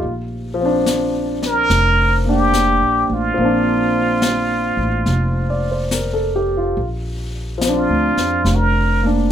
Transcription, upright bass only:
0, 0, Header, 1, 2, 480
1, 0, Start_track
1, 0, Key_signature, -2, "major"
1, 0, Tempo, 837989
1, 11, Time_signature, 4, 2, 24, 8
1, 2411, Tempo, 848656
1, 5299, End_track
2, 0, Start_track
2, 0, Title_t, "Upright bass"
2, 0, Program_c, 0, 32
2, 14, Note_on_c, 0, 34, 57
2, 948, Note_off_c, 0, 34, 0
2, 973, Note_on_c, 0, 29, 77
2, 1588, Note_off_c, 0, 29, 0
2, 1613, Note_on_c, 0, 34, 51
2, 1760, Note_off_c, 0, 34, 0
2, 1772, Note_on_c, 0, 33, 54
2, 1920, Note_off_c, 0, 33, 0
2, 1934, Note_on_c, 0, 34, 66
2, 2708, Note_off_c, 0, 34, 0
2, 2729, Note_on_c, 0, 33, 59
2, 2878, Note_off_c, 0, 33, 0
2, 2891, Note_on_c, 0, 29, 75
2, 3833, Note_off_c, 0, 29, 0
2, 3859, Note_on_c, 0, 34, 69
2, 4476, Note_off_c, 0, 34, 0
2, 4494, Note_on_c, 0, 38, 55
2, 4643, Note_off_c, 0, 38, 0
2, 4649, Note_on_c, 0, 41, 53
2, 4800, Note_off_c, 0, 41, 0
2, 4807, Note_on_c, 0, 29, 75
2, 5299, Note_off_c, 0, 29, 0
2, 5299, End_track
0, 0, End_of_file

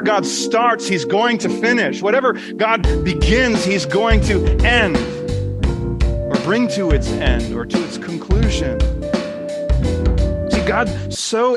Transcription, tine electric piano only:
0, 0, Header, 1, 2, 480
1, 0, Start_track
1, 0, Tempo, 697674
1, 36, Time_signature, 4, 2, 24, 8
1, 7671, End_track
2, 0, Start_track
2, 0, Title_t, "Tine electric piano"
2, 0, Program_c, 0, 4
2, 0, Control_c, 0, 64, 127
2, 5, Note_on_c, 0, 56, 72
2, 20, Note_on_c, 0, 60, 66
2, 36, Note_on_c, 0, 61, 72
2, 44, Control_c, 0, 64, 0
2, 52, Note_on_c, 0, 65, 64
2, 70, Note_on_c, 0, 70, 77
2, 148, Control_c, 0, 64, 127
2, 961, Note_off_c, 0, 56, 0
2, 965, Note_on_c, 0, 55, 73
2, 969, Note_off_c, 0, 60, 0
2, 977, Note_off_c, 0, 61, 0
2, 983, Note_on_c, 0, 58, 71
2, 986, Note_off_c, 0, 65, 0
2, 994, Note_off_c, 0, 70, 0
2, 997, Note_on_c, 0, 62, 66
2, 1005, Control_c, 0, 64, 0
2, 1013, Note_on_c, 0, 65, 67
2, 1030, Note_on_c, 0, 69, 78
2, 1129, Control_c, 0, 64, 127
2, 1922, Note_off_c, 0, 55, 0
2, 1927, Note_on_c, 0, 53, 56
2, 1930, Note_off_c, 0, 58, 0
2, 1938, Note_off_c, 0, 62, 0
2, 1945, Note_on_c, 0, 60, 57
2, 1946, Note_off_c, 0, 65, 0
2, 1954, Note_off_c, 0, 69, 0
2, 1961, Note_on_c, 0, 62, 55
2, 1964, Control_c, 0, 64, 0
2, 1977, Note_on_c, 0, 64, 54
2, 1993, Note_on_c, 0, 69, 65
2, 2081, Control_c, 0, 64, 127
2, 2883, Note_off_c, 0, 53, 0
2, 2891, Note_off_c, 0, 60, 0
2, 2892, Note_on_c, 0, 55, 61
2, 2899, Note_off_c, 0, 62, 0
2, 2908, Note_off_c, 0, 64, 0
2, 2910, Note_on_c, 0, 59, 56
2, 2916, Note_off_c, 0, 69, 0
2, 2924, Note_on_c, 0, 62, 57
2, 2926, Control_c, 0, 64, 0
2, 2942, Note_on_c, 0, 64, 54
2, 2957, Note_on_c, 0, 66, 65
2, 3052, Control_c, 0, 64, 127
2, 3845, Note_off_c, 0, 55, 0
2, 3849, Note_on_c, 0, 56, 74
2, 3854, Note_off_c, 0, 59, 0
2, 3861, Note_off_c, 0, 62, 0
2, 3865, Note_on_c, 0, 60, 63
2, 3870, Note_off_c, 0, 64, 0
2, 3878, Note_off_c, 0, 66, 0
2, 3882, Note_on_c, 0, 49, 67
2, 3886, Control_c, 0, 64, 0
2, 3897, Note_on_c, 0, 65, 69
2, 3915, Note_on_c, 0, 70, 82
2, 4004, Control_c, 0, 64, 127
2, 4803, Note_off_c, 0, 56, 0
2, 4810, Note_on_c, 0, 55, 71
2, 4811, Note_off_c, 0, 60, 0
2, 4820, Note_off_c, 0, 49, 0
2, 4827, Note_on_c, 0, 58, 64
2, 4828, Note_off_c, 0, 65, 0
2, 4837, Note_off_c, 0, 70, 0
2, 4841, Note_on_c, 0, 62, 68
2, 4845, Control_c, 0, 64, 0
2, 4858, Note_on_c, 0, 65, 71
2, 4875, Note_on_c, 0, 69, 76
2, 4980, Control_c, 0, 64, 127
2, 5764, Note_off_c, 0, 55, 0
2, 5768, Note_on_c, 0, 53, 64
2, 5772, Note_off_c, 0, 58, 0
2, 5780, Note_off_c, 0, 62, 0
2, 5786, Note_on_c, 0, 60, 55
2, 5788, Note_off_c, 0, 65, 0
2, 5797, Note_off_c, 0, 69, 0
2, 5802, Note_on_c, 0, 62, 59
2, 5804, Control_c, 0, 64, 0
2, 5819, Note_on_c, 0, 64, 59
2, 5834, Note_on_c, 0, 67, 55
2, 5873, Note_off_c, 0, 67, 0
2, 5879, Note_on_c, 0, 69, 67
2, 5927, Control_c, 0, 64, 127
2, 6723, Note_off_c, 0, 53, 0
2, 6730, Note_on_c, 0, 54, 47
2, 6732, Note_off_c, 0, 60, 0
2, 6740, Note_off_c, 0, 62, 0
2, 6745, Note_on_c, 0, 59, 58
2, 6749, Note_off_c, 0, 64, 0
2, 6762, Note_on_c, 0, 62, 53
2, 6765, Control_c, 0, 64, 0
2, 6774, Note_on_c, 0, 55, 62
2, 6777, Note_on_c, 0, 64, 57
2, 6779, Note_off_c, 0, 69, 0
2, 6795, Note_on_c, 0, 66, 65
2, 6801, Note_off_c, 0, 54, 0
2, 6871, Control_c, 0, 64, 127
2, 7671, Note_off_c, 0, 55, 0
2, 7671, Note_off_c, 0, 59, 0
2, 7671, Note_off_c, 0, 62, 0
2, 7671, Note_off_c, 0, 64, 0
2, 7671, Note_off_c, 0, 66, 0
2, 7671, End_track
0, 0, End_of_file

